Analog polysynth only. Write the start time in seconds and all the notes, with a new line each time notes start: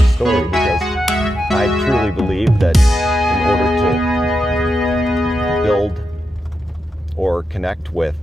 0.25 B3 G#4 C#5
0.53 G#3 F#4 E5
0.81 G#3 F#4 F#5
1.08 G#3 F#4 E5
1.50 G#3 F#4 E5
2.75 B3 G#4 D#5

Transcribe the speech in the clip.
story because I truly believe that in order to build or connect with